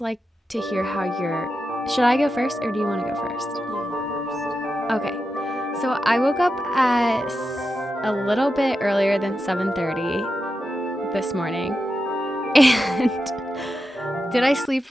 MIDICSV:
0, 0, Header, 1, 6, 480
1, 0, Start_track
1, 0, Key_signature, -2, "minor"
1, 0, Tempo, 373134
1, 724, Time_signature, 3, 2, 24, 8
1, 4554, Tempo, 366524
1, 6468, Key_signature, -2, "major"
1, 9834, Tempo, 380228
1, 12714, Tempo, 371978
1, 18909, End_track
2, 0, Start_track
2, 0, Title_t, "Flute"
2, 0, Program_c, 0, 73
2, 724, Note_on_c, 0, 74, 45
2, 1176, Note_off_c, 0, 74, 0
2, 1209, Note_on_c, 0, 79, 52
2, 1699, Note_on_c, 0, 82, 53
2, 1718, Note_off_c, 0, 79, 0
2, 1935, Note_on_c, 0, 81, 51
2, 1954, Note_off_c, 0, 82, 0
2, 2177, Note_on_c, 0, 79, 53
2, 2197, Note_off_c, 0, 81, 0
2, 2656, Note_on_c, 0, 77, 50
2, 2676, Note_off_c, 0, 79, 0
2, 3125, Note_on_c, 0, 75, 54
2, 3144, Note_off_c, 0, 77, 0
2, 3366, Note_on_c, 0, 74, 52
2, 3385, Note_off_c, 0, 75, 0
2, 3601, Note_off_c, 0, 74, 0
2, 3614, Note_on_c, 0, 77, 54
2, 4090, Note_on_c, 0, 82, 56
2, 4109, Note_off_c, 0, 77, 0
2, 4551, Note_off_c, 0, 82, 0
2, 4559, Note_on_c, 0, 86, 67
2, 4638, Note_off_c, 0, 86, 0
2, 4801, Note_on_c, 0, 84, 64
2, 4880, Note_off_c, 0, 84, 0
2, 5032, Note_on_c, 0, 82, 67
2, 5513, Note_on_c, 0, 81, 70
2, 5533, Note_off_c, 0, 82, 0
2, 6001, Note_on_c, 0, 79, 64
2, 6021, Note_off_c, 0, 81, 0
2, 6230, Note_on_c, 0, 77, 64
2, 6250, Note_off_c, 0, 79, 0
2, 6473, Note_on_c, 0, 74, 68
2, 6493, Note_off_c, 0, 77, 0
2, 6943, Note_on_c, 0, 79, 67
2, 6963, Note_off_c, 0, 74, 0
2, 7430, Note_on_c, 0, 82, 64
2, 7450, Note_off_c, 0, 79, 0
2, 7660, Note_off_c, 0, 82, 0
2, 7668, Note_on_c, 0, 81, 63
2, 7746, Note_off_c, 0, 81, 0
2, 7897, Note_on_c, 0, 79, 70
2, 8370, Note_off_c, 0, 79, 0
2, 8379, Note_on_c, 0, 83, 65
2, 8852, Note_off_c, 0, 83, 0
2, 8866, Note_on_c, 0, 86, 64
2, 9088, Note_off_c, 0, 86, 0
2, 9096, Note_on_c, 0, 83, 62
2, 9347, Note_on_c, 0, 75, 60
2, 9366, Note_off_c, 0, 83, 0
2, 9841, Note_on_c, 0, 79, 51
2, 9860, Note_off_c, 0, 75, 0
2, 10068, Note_on_c, 0, 77, 50
2, 10087, Note_off_c, 0, 79, 0
2, 10306, Note_off_c, 0, 77, 0
2, 10315, Note_on_c, 0, 76, 47
2, 10555, Note_on_c, 0, 74, 44
2, 10574, Note_off_c, 0, 76, 0
2, 10792, Note_off_c, 0, 74, 0
2, 10797, Note_on_c, 0, 72, 44
2, 11980, Note_off_c, 0, 72, 0
2, 12250, Note_on_c, 0, 74, 50
2, 12326, Note_off_c, 0, 74, 0
2, 12475, Note_on_c, 0, 77, 51
2, 12550, Note_off_c, 0, 77, 0
2, 12706, Note_on_c, 0, 79, 51
2, 12784, Note_off_c, 0, 79, 0
2, 12948, Note_on_c, 0, 81, 43
2, 13025, Note_off_c, 0, 81, 0
2, 13188, Note_on_c, 0, 82, 52
2, 13659, Note_off_c, 0, 82, 0
2, 13680, Note_on_c, 0, 81, 57
2, 14138, Note_off_c, 0, 81, 0
2, 14148, Note_on_c, 0, 77, 54
2, 14842, Note_off_c, 0, 77, 0
2, 15089, Note_on_c, 0, 79, 76
2, 15166, Note_off_c, 0, 79, 0
2, 15332, Note_on_c, 0, 82, 81
2, 16043, Note_on_c, 0, 79, 67
2, 16062, Note_off_c, 0, 82, 0
2, 16511, Note_off_c, 0, 79, 0
2, 16519, Note_on_c, 0, 79, 74
2, 17013, Note_on_c, 0, 77, 52
2, 17032, Note_off_c, 0, 79, 0
2, 17495, Note_on_c, 0, 74, 52
2, 17514, Note_off_c, 0, 77, 0
2, 17735, Note_on_c, 0, 75, 46
2, 17754, Note_off_c, 0, 74, 0
2, 17969, Note_off_c, 0, 75, 0
2, 17976, Note_on_c, 0, 74, 59
2, 18219, Note_off_c, 0, 74, 0
2, 18236, Note_on_c, 0, 77, 60
2, 18313, Note_off_c, 0, 77, 0
2, 18467, Note_on_c, 0, 79, 55
2, 18545, Note_off_c, 0, 79, 0
2, 18710, Note_on_c, 0, 81, 62
2, 18909, Note_off_c, 0, 81, 0
2, 18909, End_track
3, 0, Start_track
3, 0, Title_t, "Oboe"
3, 0, Program_c, 1, 68
3, 718, Note_on_c, 1, 74, 32
3, 959, Note_off_c, 1, 74, 0
3, 966, Note_on_c, 1, 74, 31
3, 1204, Note_off_c, 1, 74, 0
3, 1210, Note_on_c, 1, 74, 33
3, 1447, Note_off_c, 1, 74, 0
3, 1461, Note_on_c, 1, 74, 33
3, 1693, Note_off_c, 1, 74, 0
3, 1699, Note_on_c, 1, 74, 35
3, 1931, Note_off_c, 1, 74, 0
3, 1939, Note_on_c, 1, 74, 30
3, 2170, Note_off_c, 1, 74, 0
3, 2179, Note_on_c, 1, 74, 34
3, 2410, Note_off_c, 1, 74, 0
3, 2416, Note_on_c, 1, 74, 29
3, 2636, Note_off_c, 1, 74, 0
3, 2644, Note_on_c, 1, 74, 35
3, 2879, Note_off_c, 1, 74, 0
3, 2889, Note_on_c, 1, 74, 35
3, 3113, Note_off_c, 1, 74, 0
3, 3121, Note_on_c, 1, 74, 35
3, 3346, Note_off_c, 1, 74, 0
3, 3354, Note_on_c, 1, 74, 35
3, 3577, Note_off_c, 1, 74, 0
3, 3585, Note_on_c, 1, 74, 41
3, 3826, Note_off_c, 1, 74, 0
3, 3831, Note_on_c, 1, 74, 32
3, 4070, Note_off_c, 1, 74, 0
3, 4078, Note_on_c, 1, 74, 40
3, 4301, Note_off_c, 1, 74, 0
3, 4309, Note_on_c, 1, 74, 44
3, 4545, Note_off_c, 1, 74, 0
3, 4556, Note_on_c, 1, 74, 43
3, 4785, Note_off_c, 1, 74, 0
3, 4793, Note_on_c, 1, 74, 38
3, 5017, Note_off_c, 1, 74, 0
3, 5025, Note_on_c, 1, 74, 46
3, 5258, Note_off_c, 1, 74, 0
3, 5265, Note_on_c, 1, 74, 39
3, 5496, Note_off_c, 1, 74, 0
3, 5504, Note_on_c, 1, 74, 45
3, 5735, Note_off_c, 1, 74, 0
3, 5743, Note_on_c, 1, 74, 45
3, 5981, Note_off_c, 1, 74, 0
3, 5990, Note_on_c, 1, 74, 44
3, 6225, Note_off_c, 1, 74, 0
3, 6237, Note_on_c, 1, 74, 43
3, 6462, Note_off_c, 1, 74, 0
3, 6470, Note_on_c, 1, 74, 49
3, 6694, Note_off_c, 1, 74, 0
3, 6702, Note_on_c, 1, 74, 38
3, 6928, Note_off_c, 1, 74, 0
3, 6936, Note_on_c, 1, 74, 50
3, 7169, Note_off_c, 1, 74, 0
3, 7176, Note_on_c, 1, 74, 50
3, 7409, Note_off_c, 1, 74, 0
3, 7417, Note_on_c, 1, 74, 45
3, 7651, Note_off_c, 1, 74, 0
3, 7659, Note_on_c, 1, 74, 46
3, 7897, Note_off_c, 1, 74, 0
3, 7915, Note_on_c, 1, 74, 46
3, 8129, Note_off_c, 1, 74, 0
3, 8137, Note_on_c, 1, 74, 38
3, 8375, Note_off_c, 1, 74, 0
3, 8384, Note_on_c, 1, 74, 46
3, 8619, Note_off_c, 1, 74, 0
3, 8626, Note_on_c, 1, 74, 43
3, 8856, Note_off_c, 1, 74, 0
3, 8864, Note_on_c, 1, 74, 44
3, 9101, Note_off_c, 1, 74, 0
3, 9110, Note_on_c, 1, 74, 38
3, 9339, Note_off_c, 1, 74, 0
3, 9347, Note_on_c, 1, 72, 44
3, 9577, Note_off_c, 1, 72, 0
3, 9585, Note_on_c, 1, 72, 38
3, 9826, Note_off_c, 1, 72, 0
3, 9840, Note_on_c, 1, 72, 38
3, 10063, Note_off_c, 1, 72, 0
3, 10071, Note_on_c, 1, 72, 36
3, 10296, Note_off_c, 1, 72, 0
3, 10303, Note_on_c, 1, 70, 33
3, 10540, Note_off_c, 1, 70, 0
3, 10563, Note_on_c, 1, 70, 29
3, 10791, Note_off_c, 1, 70, 0
3, 10801, Note_on_c, 1, 69, 29
3, 11028, Note_off_c, 1, 69, 0
3, 11036, Note_on_c, 1, 69, 26
3, 11270, Note_off_c, 1, 69, 0
3, 11284, Note_on_c, 1, 69, 29
3, 11517, Note_off_c, 1, 69, 0
3, 11529, Note_on_c, 1, 69, 27
3, 11760, Note_off_c, 1, 69, 0
3, 11767, Note_on_c, 1, 69, 28
3, 12000, Note_off_c, 1, 69, 0
3, 12016, Note_on_c, 1, 69, 28
3, 12244, Note_off_c, 1, 69, 0
3, 12262, Note_on_c, 1, 70, 33
3, 12691, Note_off_c, 1, 70, 0
3, 12728, Note_on_c, 1, 72, 39
3, 13210, Note_on_c, 1, 70, 41
3, 13229, Note_off_c, 1, 72, 0
3, 13431, Note_off_c, 1, 70, 0
3, 13438, Note_on_c, 1, 67, 40
3, 13544, Note_off_c, 1, 67, 0
3, 13676, Note_on_c, 1, 69, 35
3, 14130, Note_off_c, 1, 69, 0
3, 14138, Note_on_c, 1, 69, 42
3, 14604, Note_off_c, 1, 69, 0
3, 14611, Note_on_c, 1, 69, 45
3, 14840, Note_off_c, 1, 69, 0
3, 14848, Note_on_c, 1, 69, 49
3, 15560, Note_on_c, 1, 67, 47
3, 15580, Note_off_c, 1, 69, 0
3, 16035, Note_off_c, 1, 67, 0
3, 16042, Note_on_c, 1, 67, 48
3, 16532, Note_on_c, 1, 69, 42
3, 16552, Note_off_c, 1, 67, 0
3, 17750, Note_off_c, 1, 69, 0
3, 17990, Note_on_c, 1, 70, 41
3, 18909, Note_off_c, 1, 70, 0
3, 18909, End_track
4, 0, Start_track
4, 0, Title_t, "Clarinet"
4, 0, Program_c, 2, 71
4, 719, Note_on_c, 2, 62, 33
4, 960, Note_off_c, 2, 62, 0
4, 965, Note_on_c, 2, 62, 34
4, 1199, Note_off_c, 2, 62, 0
4, 1207, Note_on_c, 2, 62, 35
4, 1445, Note_off_c, 2, 62, 0
4, 1456, Note_on_c, 2, 62, 32
4, 1683, Note_off_c, 2, 62, 0
4, 1691, Note_on_c, 2, 62, 34
4, 1923, Note_off_c, 2, 62, 0
4, 1931, Note_on_c, 2, 62, 30
4, 2165, Note_off_c, 2, 62, 0
4, 2171, Note_on_c, 2, 62, 41
4, 2400, Note_off_c, 2, 62, 0
4, 2408, Note_on_c, 2, 62, 34
4, 2644, Note_off_c, 2, 62, 0
4, 2654, Note_on_c, 2, 62, 36
4, 2882, Note_off_c, 2, 62, 0
4, 2889, Note_on_c, 2, 62, 36
4, 3119, Note_off_c, 2, 62, 0
4, 3136, Note_on_c, 2, 62, 40
4, 3356, Note_off_c, 2, 62, 0
4, 3364, Note_on_c, 2, 62, 32
4, 3587, Note_off_c, 2, 62, 0
4, 3594, Note_on_c, 2, 62, 43
4, 3831, Note_off_c, 2, 62, 0
4, 3839, Note_on_c, 2, 62, 41
4, 4070, Note_off_c, 2, 62, 0
4, 4078, Note_on_c, 2, 62, 41
4, 4305, Note_off_c, 2, 62, 0
4, 4313, Note_on_c, 2, 62, 42
4, 4547, Note_off_c, 2, 62, 0
4, 4558, Note_on_c, 2, 62, 42
4, 4782, Note_off_c, 2, 62, 0
4, 4789, Note_on_c, 2, 62, 40
4, 5018, Note_off_c, 2, 62, 0
4, 5026, Note_on_c, 2, 62, 53
4, 5265, Note_off_c, 2, 62, 0
4, 5279, Note_on_c, 2, 62, 46
4, 5506, Note_off_c, 2, 62, 0
4, 5514, Note_on_c, 2, 62, 47
4, 5747, Note_off_c, 2, 62, 0
4, 5760, Note_on_c, 2, 62, 44
4, 5984, Note_off_c, 2, 62, 0
4, 5992, Note_on_c, 2, 62, 45
4, 6226, Note_off_c, 2, 62, 0
4, 6235, Note_on_c, 2, 62, 39
4, 6466, Note_off_c, 2, 62, 0
4, 6475, Note_on_c, 2, 62, 54
4, 6704, Note_off_c, 2, 62, 0
4, 6712, Note_on_c, 2, 62, 47
4, 6942, Note_off_c, 2, 62, 0
4, 6951, Note_on_c, 2, 62, 48
4, 7175, Note_off_c, 2, 62, 0
4, 7182, Note_on_c, 2, 62, 46
4, 7419, Note_off_c, 2, 62, 0
4, 7429, Note_on_c, 2, 62, 46
4, 7663, Note_off_c, 2, 62, 0
4, 7668, Note_on_c, 2, 62, 41
4, 7902, Note_off_c, 2, 62, 0
4, 7911, Note_on_c, 2, 65, 51
4, 8143, Note_off_c, 2, 65, 0
4, 8148, Note_on_c, 2, 65, 44
4, 8378, Note_off_c, 2, 65, 0
4, 8385, Note_on_c, 2, 65, 43
4, 8620, Note_off_c, 2, 65, 0
4, 8629, Note_on_c, 2, 65, 43
4, 8862, Note_off_c, 2, 65, 0
4, 8875, Note_on_c, 2, 65, 40
4, 9106, Note_off_c, 2, 65, 0
4, 9119, Note_on_c, 2, 65, 34
4, 9350, Note_off_c, 2, 65, 0
4, 9362, Note_on_c, 2, 67, 46
4, 9593, Note_off_c, 2, 67, 0
4, 9610, Note_on_c, 2, 67, 41
4, 9839, Note_off_c, 2, 67, 0
4, 9848, Note_on_c, 2, 67, 33
4, 10063, Note_off_c, 2, 67, 0
4, 10071, Note_on_c, 2, 67, 33
4, 10303, Note_off_c, 2, 67, 0
4, 10312, Note_on_c, 2, 67, 30
4, 10544, Note_off_c, 2, 67, 0
4, 10558, Note_on_c, 2, 67, 28
4, 10788, Note_off_c, 2, 67, 0
4, 10798, Note_on_c, 2, 65, 36
4, 11030, Note_off_c, 2, 65, 0
4, 11044, Note_on_c, 2, 65, 32
4, 11274, Note_off_c, 2, 65, 0
4, 11285, Note_on_c, 2, 69, 36
4, 11505, Note_off_c, 2, 69, 0
4, 11523, Note_on_c, 2, 67, 36
4, 11756, Note_off_c, 2, 67, 0
4, 11776, Note_on_c, 2, 65, 35
4, 12018, Note_on_c, 2, 63, 30
4, 12037, Note_off_c, 2, 65, 0
4, 12250, Note_off_c, 2, 63, 0
4, 12263, Note_on_c, 2, 65, 36
4, 13207, Note_on_c, 2, 58, 40
4, 13227, Note_off_c, 2, 65, 0
4, 13666, Note_off_c, 2, 58, 0
4, 13674, Note_on_c, 2, 60, 40
4, 14143, Note_on_c, 2, 62, 43
4, 14163, Note_off_c, 2, 60, 0
4, 14376, Note_on_c, 2, 60, 42
4, 14395, Note_off_c, 2, 62, 0
4, 15092, Note_on_c, 2, 58, 48
4, 15111, Note_off_c, 2, 60, 0
4, 15566, Note_on_c, 2, 62, 51
4, 15585, Note_off_c, 2, 58, 0
4, 16048, Note_on_c, 2, 60, 50
4, 16068, Note_off_c, 2, 62, 0
4, 16520, Note_off_c, 2, 60, 0
4, 16528, Note_on_c, 2, 60, 47
4, 17723, Note_off_c, 2, 60, 0
4, 18004, Note_on_c, 2, 50, 47
4, 18238, Note_on_c, 2, 53, 45
4, 18258, Note_off_c, 2, 50, 0
4, 18479, Note_on_c, 2, 58, 43
4, 18499, Note_off_c, 2, 53, 0
4, 18713, Note_on_c, 2, 62, 40
4, 18732, Note_off_c, 2, 58, 0
4, 18909, Note_off_c, 2, 62, 0
4, 18909, End_track
5, 0, Start_track
5, 0, Title_t, "French horn"
5, 0, Program_c, 3, 60
5, 727, Note_on_c, 3, 58, 30
5, 964, Note_off_c, 3, 58, 0
5, 971, Note_on_c, 3, 58, 33
5, 1197, Note_off_c, 3, 58, 0
5, 1205, Note_on_c, 3, 58, 27
5, 1433, Note_off_c, 3, 58, 0
5, 1440, Note_on_c, 3, 58, 30
5, 1658, Note_off_c, 3, 58, 0
5, 1666, Note_on_c, 3, 58, 36
5, 1909, Note_off_c, 3, 58, 0
5, 1916, Note_on_c, 3, 58, 33
5, 2150, Note_off_c, 3, 58, 0
5, 2158, Note_on_c, 3, 58, 37
5, 2388, Note_off_c, 3, 58, 0
5, 2396, Note_on_c, 3, 58, 35
5, 2638, Note_off_c, 3, 58, 0
5, 2645, Note_on_c, 3, 58, 31
5, 2868, Note_off_c, 3, 58, 0
5, 2875, Note_on_c, 3, 58, 34
5, 3100, Note_off_c, 3, 58, 0
5, 3108, Note_on_c, 3, 58, 37
5, 3325, Note_off_c, 3, 58, 0
5, 3333, Note_on_c, 3, 58, 34
5, 3579, Note_off_c, 3, 58, 0
5, 3584, Note_on_c, 3, 58, 39
5, 3823, Note_off_c, 3, 58, 0
5, 3830, Note_on_c, 3, 58, 38
5, 4056, Note_off_c, 3, 58, 0
5, 4064, Note_on_c, 3, 58, 36
5, 4299, Note_off_c, 3, 58, 0
5, 4307, Note_on_c, 3, 58, 38
5, 4541, Note_off_c, 3, 58, 0
5, 4549, Note_on_c, 3, 58, 42
5, 4787, Note_off_c, 3, 58, 0
5, 4792, Note_on_c, 3, 58, 37
5, 5025, Note_off_c, 3, 58, 0
5, 5033, Note_on_c, 3, 58, 39
5, 5268, Note_off_c, 3, 58, 0
5, 5275, Note_on_c, 3, 58, 42
5, 5494, Note_off_c, 3, 58, 0
5, 5502, Note_on_c, 3, 58, 39
5, 5731, Note_off_c, 3, 58, 0
5, 5739, Note_on_c, 3, 58, 46
5, 5975, Note_off_c, 3, 58, 0
5, 5982, Note_on_c, 3, 58, 44
5, 6221, Note_off_c, 3, 58, 0
5, 6235, Note_on_c, 3, 58, 42
5, 6458, Note_off_c, 3, 58, 0
5, 6466, Note_on_c, 3, 58, 44
5, 6700, Note_off_c, 3, 58, 0
5, 6709, Note_on_c, 3, 58, 48
5, 6930, Note_off_c, 3, 58, 0
5, 6938, Note_on_c, 3, 58, 37
5, 7174, Note_off_c, 3, 58, 0
5, 7181, Note_on_c, 3, 58, 43
5, 7409, Note_off_c, 3, 58, 0
5, 7417, Note_on_c, 3, 58, 46
5, 7650, Note_off_c, 3, 58, 0
5, 7658, Note_on_c, 3, 58, 42
5, 7891, Note_off_c, 3, 58, 0
5, 7899, Note_on_c, 3, 59, 47
5, 8134, Note_off_c, 3, 59, 0
5, 8141, Note_on_c, 3, 59, 43
5, 8368, Note_off_c, 3, 59, 0
5, 8376, Note_on_c, 3, 59, 37
5, 8615, Note_off_c, 3, 59, 0
5, 8625, Note_on_c, 3, 59, 42
5, 8856, Note_off_c, 3, 59, 0
5, 8864, Note_on_c, 3, 59, 44
5, 9088, Note_off_c, 3, 59, 0
5, 9095, Note_on_c, 3, 59, 38
5, 9338, Note_off_c, 3, 59, 0
5, 9346, Note_on_c, 3, 60, 42
5, 9584, Note_off_c, 3, 60, 0
5, 9597, Note_on_c, 3, 60, 41
5, 9832, Note_off_c, 3, 60, 0
5, 9841, Note_on_c, 3, 60, 32
5, 10069, Note_off_c, 3, 60, 0
5, 10078, Note_on_c, 3, 60, 31
5, 10296, Note_off_c, 3, 60, 0
5, 10304, Note_on_c, 3, 60, 32
5, 10540, Note_off_c, 3, 60, 0
5, 10549, Note_on_c, 3, 60, 26
5, 10778, Note_off_c, 3, 60, 0
5, 10785, Note_on_c, 3, 60, 30
5, 11023, Note_off_c, 3, 60, 0
5, 11036, Note_on_c, 3, 60, 27
5, 11271, Note_off_c, 3, 60, 0
5, 11282, Note_on_c, 3, 60, 26
5, 11515, Note_off_c, 3, 60, 0
5, 11528, Note_on_c, 3, 60, 28
5, 11759, Note_off_c, 3, 60, 0
5, 11768, Note_on_c, 3, 60, 28
5, 12000, Note_off_c, 3, 60, 0
5, 12009, Note_on_c, 3, 60, 27
5, 12241, Note_off_c, 3, 60, 0
5, 12256, Note_on_c, 3, 65, 39
5, 12978, Note_off_c, 3, 65, 0
5, 13198, Note_on_c, 3, 62, 43
5, 13663, Note_off_c, 3, 62, 0
5, 13673, Note_on_c, 3, 65, 42
5, 14152, Note_on_c, 3, 69, 49
5, 14171, Note_off_c, 3, 65, 0
5, 14610, Note_off_c, 3, 69, 0
5, 14618, Note_on_c, 3, 69, 59
5, 15097, Note_on_c, 3, 67, 59
5, 15117, Note_off_c, 3, 69, 0
5, 16038, Note_on_c, 3, 70, 63
5, 16057, Note_off_c, 3, 67, 0
5, 16532, Note_on_c, 3, 69, 46
5, 16551, Note_off_c, 3, 70, 0
5, 17749, Note_off_c, 3, 69, 0
5, 17989, Note_on_c, 3, 67, 46
5, 18468, Note_on_c, 3, 65, 41
5, 18488, Note_off_c, 3, 67, 0
5, 18909, Note_off_c, 3, 65, 0
5, 18909, End_track
6, 0, Start_track
6, 0, Title_t, "Bassoon"
6, 0, Program_c, 4, 70
6, 727, Note_on_c, 4, 43, 35
6, 836, Note_off_c, 4, 43, 0
6, 958, Note_on_c, 4, 43, 34
6, 1069, Note_off_c, 4, 43, 0
6, 1203, Note_on_c, 4, 43, 34
6, 1313, Note_off_c, 4, 43, 0
6, 1443, Note_on_c, 4, 43, 32
6, 1553, Note_off_c, 4, 43, 0
6, 1677, Note_on_c, 4, 43, 34
6, 1789, Note_off_c, 4, 43, 0
6, 1926, Note_on_c, 4, 43, 34
6, 2034, Note_off_c, 4, 43, 0
6, 2161, Note_on_c, 4, 46, 44
6, 2271, Note_off_c, 4, 46, 0
6, 2402, Note_on_c, 4, 46, 40
6, 2511, Note_off_c, 4, 46, 0
6, 2648, Note_on_c, 4, 46, 38
6, 2755, Note_off_c, 4, 46, 0
6, 2888, Note_on_c, 4, 46, 34
6, 2994, Note_off_c, 4, 46, 0
6, 3124, Note_on_c, 4, 46, 41
6, 3230, Note_off_c, 4, 46, 0
6, 3362, Note_on_c, 4, 46, 36
6, 3469, Note_off_c, 4, 46, 0
6, 3601, Note_on_c, 4, 46, 49
6, 3708, Note_off_c, 4, 46, 0
6, 3838, Note_on_c, 4, 46, 44
6, 3946, Note_off_c, 4, 46, 0
6, 4079, Note_on_c, 4, 46, 46
6, 4186, Note_off_c, 4, 46, 0
6, 4322, Note_on_c, 4, 46, 45
6, 4428, Note_off_c, 4, 46, 0
6, 4562, Note_on_c, 4, 46, 46
6, 4668, Note_off_c, 4, 46, 0
6, 4797, Note_on_c, 4, 46, 44
6, 4905, Note_off_c, 4, 46, 0
6, 5042, Note_on_c, 4, 50, 58
6, 5148, Note_off_c, 4, 50, 0
6, 5283, Note_on_c, 4, 50, 50
6, 5389, Note_off_c, 4, 50, 0
6, 5519, Note_on_c, 4, 50, 53
6, 5625, Note_off_c, 4, 50, 0
6, 5748, Note_on_c, 4, 50, 45
6, 5856, Note_off_c, 4, 50, 0
6, 5987, Note_on_c, 4, 50, 53
6, 6096, Note_off_c, 4, 50, 0
6, 6227, Note_on_c, 4, 50, 49
6, 6335, Note_off_c, 4, 50, 0
6, 6474, Note_on_c, 4, 43, 60
6, 6579, Note_off_c, 4, 43, 0
6, 6711, Note_on_c, 4, 43, 46
6, 6817, Note_off_c, 4, 43, 0
6, 6944, Note_on_c, 4, 43, 55
6, 7052, Note_off_c, 4, 43, 0
6, 7184, Note_on_c, 4, 43, 43
6, 7293, Note_off_c, 4, 43, 0
6, 7423, Note_on_c, 4, 43, 53
6, 7532, Note_off_c, 4, 43, 0
6, 7670, Note_on_c, 4, 43, 47
6, 7777, Note_off_c, 4, 43, 0
6, 7907, Note_on_c, 4, 43, 52
6, 8014, Note_off_c, 4, 43, 0
6, 8150, Note_on_c, 4, 43, 46
6, 8257, Note_off_c, 4, 43, 0
6, 8384, Note_on_c, 4, 43, 46
6, 8492, Note_off_c, 4, 43, 0
6, 8618, Note_on_c, 4, 43, 44
6, 8728, Note_off_c, 4, 43, 0
6, 8860, Note_on_c, 4, 43, 47
6, 8969, Note_off_c, 4, 43, 0
6, 9106, Note_on_c, 4, 43, 43
6, 9214, Note_off_c, 4, 43, 0
6, 9345, Note_on_c, 4, 48, 48
6, 9455, Note_off_c, 4, 48, 0
6, 9594, Note_on_c, 4, 48, 42
6, 9703, Note_off_c, 4, 48, 0
6, 9837, Note_on_c, 4, 48, 38
6, 9942, Note_off_c, 4, 48, 0
6, 10068, Note_on_c, 4, 48, 38
6, 10175, Note_off_c, 4, 48, 0
6, 10306, Note_on_c, 4, 48, 35
6, 10414, Note_off_c, 4, 48, 0
6, 10548, Note_on_c, 4, 48, 33
6, 10656, Note_off_c, 4, 48, 0
6, 10791, Note_on_c, 4, 41, 39
6, 10899, Note_off_c, 4, 41, 0
6, 11035, Note_on_c, 4, 41, 33
6, 11143, Note_off_c, 4, 41, 0
6, 11278, Note_on_c, 4, 41, 30
6, 11386, Note_off_c, 4, 41, 0
6, 11535, Note_on_c, 4, 41, 29
6, 11640, Note_off_c, 4, 41, 0
6, 11773, Note_on_c, 4, 41, 31
6, 11878, Note_off_c, 4, 41, 0
6, 12002, Note_on_c, 4, 41, 27
6, 12110, Note_off_c, 4, 41, 0
6, 12255, Note_on_c, 4, 46, 40
6, 13204, Note_on_c, 4, 43, 37
6, 13224, Note_off_c, 4, 46, 0
6, 13677, Note_on_c, 4, 41, 40
6, 13696, Note_off_c, 4, 43, 0
6, 14624, Note_on_c, 4, 45, 47
6, 14643, Note_off_c, 4, 41, 0
6, 15093, Note_on_c, 4, 43, 57
6, 15112, Note_off_c, 4, 45, 0
6, 15571, Note_on_c, 4, 41, 50
6, 15591, Note_off_c, 4, 43, 0
6, 16038, Note_off_c, 4, 41, 0
6, 16045, Note_on_c, 4, 39, 49
6, 16526, Note_on_c, 4, 41, 46
6, 16546, Note_off_c, 4, 39, 0
6, 17747, Note_off_c, 4, 41, 0
6, 17991, Note_on_c, 4, 46, 53
6, 18392, Note_off_c, 4, 46, 0
6, 18909, End_track
0, 0, End_of_file